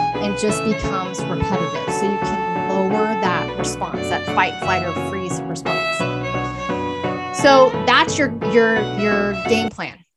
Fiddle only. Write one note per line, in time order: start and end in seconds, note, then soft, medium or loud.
0.00 0.12 G#5 loud
0.14 0.51 B4 loud
0.49 0.70 E5 medium
0.70 1.07 C#5 medium
1.05 1.42 B4 medium
1.40 1.53 A4 medium
1.53 1.76 C#5 medium
1.75 1.89 B4 medium
1.88 2.91 A4 medium
2.91 3.27 A4 medium
3.26 3.49 D5 medium
3.48 3.81 B4 medium
3.82 3.87 B4 medium
3.95 4.31 D5 medium
4.29 4.63 F#5 medium
4.64 4.83 E5 loud
4.85 5.29 C#5 medium
5.66 6.02 E5 loud
6.00 6.22 B4 loud
6.23 6.54 C#5 medium
6.57 6.71 C#5 medium
6.70 7.05 B4 medium
7.04 7.40 F#4 medium
7.39 7.62 A4 loud
7.61 8.07 B4 medium
8.42 8.77 B4 loud
8.76 8.98 F#5 loud
8.98 9.30 E5 medium
9.32 9.46 E5 medium
9.45 9.68 F#5 medium